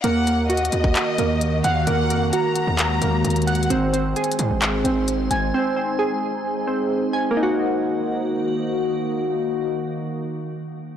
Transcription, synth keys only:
X:1
M:4/4
L:1/8
Q:1/4=131
K:Ebdor
V:1 name="Synth keys"
B, B, G3 B,2 g | B, B, G3 B,2 g | C C A3 C2 a | C C A3 C2 a |
[B,EG]8- | [B,EG]8 |]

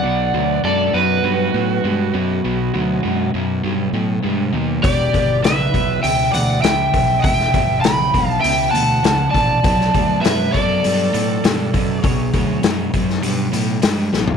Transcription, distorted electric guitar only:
X:1
M:4/4
L:1/8
Q:1/4=100
K:Bm
V:1 name="Distorted electric guitar" clef=bass
[B,,F,] [B,,F,] [B,,^G,] [B,,F,] [B,,F,] [B,,F,] [B,,G,] [B,,F,] | [B,,F,] [B,,F,] [B,,^G,] [B,,F,] [B,,F,] [B,,F,] [B,,G,] [B,,F,] | [E,,B,,] [E,,B,,] [E,,C,] [E,,B,,] [E,,B,,] [E,,B,,] [E,,C,] [E,,B,,] | [E,,B,,] [E,,B,,] [E,,C,] [E,,B,,] [E,,B,,] [E,,B,,] [E,,C,] [E,,B,,] |
[B,,F,] [B,,F,] [B,,^G,] [B,,F,] [B,,F,] [B,,F,] [B,,G,] [B,,F,] | [B,,F,] [B,,F,] [B,,^G,] [B,,F,] [B,,F,] [B,,F,] [B,,G,] [B,,F,] |]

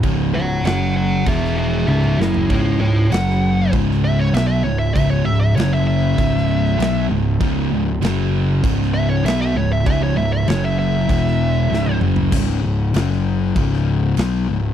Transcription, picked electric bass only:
X:1
M:4/4
L:1/8
Q:1/4=98
K:C#m
V:1 name="Picked electric bass" clef=bass
C,,, C,,, F,,,2 E,,,2 C,,, F,,, | C,,, C,,, F,,,2 C,,,2 B,,, C,,, | C,,, C,,, F,,,2 C,,,2 B,,, C,,, | C,,, C,,, F,,,2 C,,,2 B,,, C,,, |
C,,, C,,, F,,,2 E,,,2 C,,, F,,, | C,,, C,,, F,,,2 C,,,2 B,,, C,,, |]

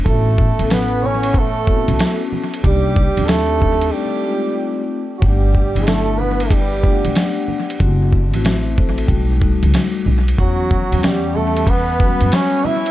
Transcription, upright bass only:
X:1
M:4/4
L:1/16
Q:"Swing 16ths" 1/4=93
K:Edor
V:1 name="Upright bass" clef=bass
A,,,3 A,,,8 B,,, z4 | =C,,3 _E,,4- E,, z8 | G,,,3 G,,,8 B,,, z4 | F,,,3 A,,,4- A,,, B,,,3 C,, z2 B,,,2 |
E,,3 E,,8 F,, z4 |]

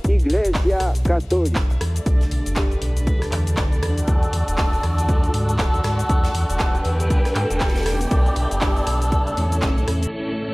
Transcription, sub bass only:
X:1
M:4/4
L:1/16
Q:"Swing 16ths" 1/4=119
K:Emix
V:1 name="Sub bass" clef=bass
B,,, z B,,, F,,,3 B,,,4 E,,2 F,,, B,,, E,, z | B,,, z B,,, F,,,3 B,,,4 E,,2 F,,, B,,, E,, z | E,, z E,, E,,,3 E,,4 G,,2 E,,, E,, G,, z | E,, z E,, E,,,3 E,,2 D,, z G,, E,,,4- E,,, |
B,,, z B,,, F,,,3 B,,,4 E,,2 F,,, B,,, E,, z |]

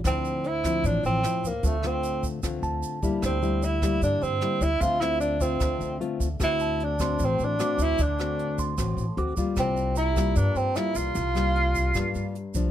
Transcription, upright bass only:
X:1
M:4/4
L:1/16
Q:1/4=151
K:Dm
V:1 name="Upright bass" clef=bass
D,,8 A,,,2 A,,,2 z2 D,,2 | D,,8 D,,2 D,,2 z2 D,,2 | D,,8 G,,2 G,,2 z2 D,,2 | D,,8 D,,2 D,,2 z2 D,,2 |
D,,8 A,,,2 A,,,2 z2 D,,2 | D,,8 A,,,2 A,,, z D,,2 D,,2 | C,,8 G,,2 G,,2 z2 C,,2 | C,,8 G,,2 G,,2 z2 C,,2 |]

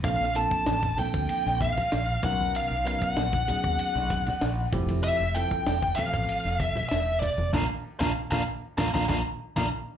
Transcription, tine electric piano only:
X:1
M:4/4
L:1/16
Q:1/4=96
K:F
V:1 name="Tine electric piano"
[F,B,CDA]2 [F,B,CDA]2 z2 [F,B,CDA]6 z2 [^F,=B,^C^D^A]2- | [^F,=B,^C^D^A]2 [F,B,CDA]2 z2 [F,B,CD_A]6 z2 [=F,=A,=CEG]2- | [F,A,CEG]2 [F,A,CEA]2 z2 [E,F,A,CA]6 z4 | [B,DF] z2 [B,DF] z [B,DF] z2 [B,DF] [B,DF] [B,DF] z2 [B,DF] z2 |]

